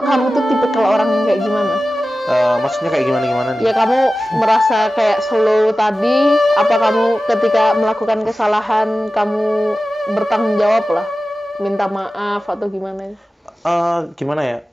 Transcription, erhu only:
0, 0, Header, 1, 2, 480
1, 0, Start_track
1, 0, Tempo, 560748
1, 318, Time_signature, 2, 2, 24, 8
1, 5120, Tempo, 588235
1, 6080, Tempo, 668896
1, 6560, Tempo, 761421
1, 7040, Tempo, 807537
1, 10589, End_track
2, 0, Start_track
2, 0, Title_t, "Erhu"
2, 0, Program_c, 0, 110
2, 67, Note_on_c, 0, 72, 65
2, 180, Note_on_c, 0, 69, 73
2, 193, Note_off_c, 0, 72, 0
2, 771, Note_off_c, 0, 69, 0
2, 776, Note_on_c, 0, 74, 70
2, 1174, Note_off_c, 0, 74, 0
2, 1207, Note_on_c, 0, 77, 58
2, 1250, Note_on_c, 0, 74, 76
2, 1262, Note_off_c, 0, 77, 0
2, 1690, Note_off_c, 0, 74, 0
2, 1690, Note_on_c, 0, 74, 50
2, 1739, Note_on_c, 0, 72, 70
2, 1751, Note_off_c, 0, 74, 0
2, 2209, Note_on_c, 0, 74, 71
2, 2222, Note_off_c, 0, 72, 0
2, 2287, Note_on_c, 0, 77, 56
2, 2300, Note_off_c, 0, 74, 0
2, 2337, Note_on_c, 0, 74, 67
2, 2350, Note_off_c, 0, 77, 0
2, 2699, Note_on_c, 0, 77, 69
2, 2712, Note_off_c, 0, 74, 0
2, 3074, Note_off_c, 0, 77, 0
2, 3181, Note_on_c, 0, 79, 70
2, 3258, Note_on_c, 0, 81, 59
2, 3271, Note_off_c, 0, 79, 0
2, 3307, Note_on_c, 0, 79, 73
2, 3320, Note_off_c, 0, 81, 0
2, 3556, Note_on_c, 0, 81, 69
2, 3568, Note_off_c, 0, 79, 0
2, 3663, Note_off_c, 0, 81, 0
2, 3668, Note_on_c, 0, 81, 74
2, 4068, Note_off_c, 0, 81, 0
2, 4099, Note_on_c, 0, 77, 55
2, 4149, Note_on_c, 0, 74, 75
2, 4162, Note_off_c, 0, 77, 0
2, 4875, Note_off_c, 0, 74, 0
2, 5103, Note_on_c, 0, 74, 89
2, 5831, Note_on_c, 0, 72, 73
2, 5843, Note_off_c, 0, 74, 0
2, 6082, Note_off_c, 0, 72, 0
2, 6097, Note_on_c, 0, 74, 68
2, 6774, Note_off_c, 0, 74, 0
2, 7051, Note_on_c, 0, 74, 57
2, 9373, Note_off_c, 0, 74, 0
2, 10589, End_track
0, 0, End_of_file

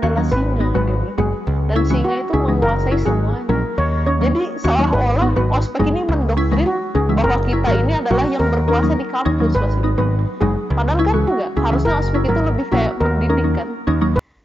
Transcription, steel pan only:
0, 0, Header, 1, 2, 480
1, 0, Start_track
1, 0, Key_signature, 5, "minor"
1, 0, Tempo, 576923
1, 262, Time_signature, 4, 2, 24, 8
1, 11809, End_track
2, 0, Start_track
2, 0, Title_t, "Steel pan"
2, 0, Program_c, 0, 114
2, 262, Note_on_c, 0, 71, 87
2, 347, Note_off_c, 0, 71, 0
2, 625, Note_on_c, 0, 71, 73
2, 708, Note_off_c, 0, 71, 0
2, 983, Note_on_c, 0, 68, 74
2, 1067, Note_off_c, 0, 68, 0
2, 1701, Note_on_c, 0, 66, 80
2, 1785, Note_off_c, 0, 66, 0
2, 1942, Note_on_c, 0, 68, 76
2, 2026, Note_off_c, 0, 68, 0
2, 2182, Note_on_c, 0, 70, 100
2, 2266, Note_off_c, 0, 70, 0
2, 2541, Note_on_c, 0, 68, 81
2, 2626, Note_off_c, 0, 68, 0
2, 2903, Note_on_c, 0, 70, 81
2, 2987, Note_off_c, 0, 70, 0
2, 3144, Note_on_c, 0, 73, 82
2, 3227, Note_off_c, 0, 73, 0
2, 3382, Note_on_c, 0, 73, 75
2, 3467, Note_off_c, 0, 73, 0
2, 4099, Note_on_c, 0, 71, 85
2, 4184, Note_off_c, 0, 71, 0
2, 4461, Note_on_c, 0, 71, 73
2, 4546, Note_off_c, 0, 71, 0
2, 4820, Note_on_c, 0, 68, 75
2, 4905, Note_off_c, 0, 68, 0
2, 5540, Note_on_c, 0, 66, 80
2, 5625, Note_off_c, 0, 66, 0
2, 5781, Note_on_c, 0, 68, 78
2, 5866, Note_off_c, 0, 68, 0
2, 6022, Note_on_c, 0, 70, 103
2, 6106, Note_off_c, 0, 70, 0
2, 6382, Note_on_c, 0, 70, 82
2, 6466, Note_off_c, 0, 70, 0
2, 6743, Note_on_c, 0, 66, 82
2, 6827, Note_off_c, 0, 66, 0
2, 6981, Note_on_c, 0, 70, 83
2, 7066, Note_off_c, 0, 70, 0
2, 7219, Note_on_c, 0, 70, 79
2, 7304, Note_off_c, 0, 70, 0
2, 7943, Note_on_c, 0, 71, 86
2, 8027, Note_off_c, 0, 71, 0
2, 8302, Note_on_c, 0, 71, 76
2, 8387, Note_off_c, 0, 71, 0
2, 8657, Note_on_c, 0, 68, 75
2, 8743, Note_off_c, 0, 68, 0
2, 9379, Note_on_c, 0, 66, 78
2, 9465, Note_off_c, 0, 66, 0
2, 9624, Note_on_c, 0, 68, 76
2, 9707, Note_off_c, 0, 68, 0
2, 9859, Note_on_c, 0, 70, 105
2, 9945, Note_off_c, 0, 70, 0
2, 10219, Note_on_c, 0, 70, 85
2, 10305, Note_off_c, 0, 70, 0
2, 10579, Note_on_c, 0, 66, 81
2, 10665, Note_off_c, 0, 66, 0
2, 10819, Note_on_c, 0, 70, 82
2, 10905, Note_off_c, 0, 70, 0
2, 11061, Note_on_c, 0, 70, 80
2, 11146, Note_off_c, 0, 70, 0
2, 11779, Note_on_c, 0, 71, 91
2, 11809, Note_off_c, 0, 71, 0
2, 11809, End_track
0, 0, End_of_file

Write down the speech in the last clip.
adalah singa dia bilang gitu. Dan singa itu menguasai semuanya. Jadi seolah-olah ospek ini mendoktrin bahwa kita ini adalah yang berkuasa di kampus pas itu. Padahal kan enggak. Harusnya ospek itu lebih kayak mendidik kan.